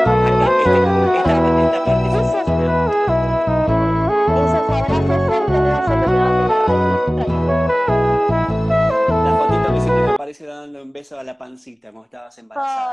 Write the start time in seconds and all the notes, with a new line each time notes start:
0.04 B1 B2 D#3 A3 B3 F#4 A4 B4 A5 D#6
0.44 D#3 A3 B3 F#4 C5
0.64 F#2 B2 D#3 A3 B3 F#4 B4
0.85 G4
1.04 A3 B3 F#4
1.24 E2 B2 E3 G3 B3 E4 G5 E6
1.64 E3 G3 B3 E4
1.85 B1 E2 B2 E3 G3 B3 E4
2.27 E3 G3 B3 E4
2.45 E2 B2 E3 G#3 B3 E4 B4 G#5 E6
2.67 E3 G#3 B3 E4 B4
2.87 E3 G#3 B3 E4 G#4
3.07 B1 E2 B2 E3 G#3 B3 E4
3.28 E3 G#3 B3 E4
3.47 B1 E3 G#3 B3 D#4 E4
3.67 A1 A2 E3 A3 C#4 E4 A4 E5 C#6
3.88 A3 C#4 E4
4.08 E3 A3 C#4 E4 G#4
4.27 E2 A2 E3 A3 C#4 E4 A4
4.48 E3 A3 C#4 E4
4.68 A1 A3 C#4 E4
4.87 F#1 F#2 C#3 F#3 A3 C#4 F#4 F#5
5.08 F#3 A3 C#4 F#4 C#5
5.28 F#3 A3 C#4 F#4 A4
5.40 G#4
5.48 C#2 F#2 C#3 F#3 A3 C#4 F#4
5.68 F#3 A3 C#4 F#4
5.87 A1 F#3 A3 C#4 E4 F#4
6.06 B1 B2 F#3 B3 D#4 F#4 B4 D#6
6.27 B3 D#4 F#4
6.47 F#3 B3 D#4 F#4 A4
6.67 F#2 B2 F#3 B3 D#4 F#4 B4
6.88 F#3 B3 D#4 F#4
7.07 D#2 B3 D#4 F#4
7.27 E2 B2 E3 G#3 B3 E4 B4 G#5 E6
7.48 E3 G#3 B3 E4 C#5
7.68 E3 G#3 B3 E4 B4
7.88 B1 E2 B2 E3 G#3 B3 E4 G#4
8.08 E3 G#3 B3 E4
8.28 A#1 E3 G#3 B3 E4
8.47 A1 A2 E3 A3 C4 E4 C5 A5
8.70 A3 C4 E4 E5
8.89 E3 A3 C4 E4 C5
9.08 E2 A2 E3 A3 C4 E4 A4
9.29 E3 A3 C4 E4
9.48 A1 A3 C4 E4 G#4
9.67 B1 B2 D#3 A3 B3 F#4 B4 D#6
9.88 A3 B3 F#4 B4
10.07 D#3 A3 B3 F#4 G#4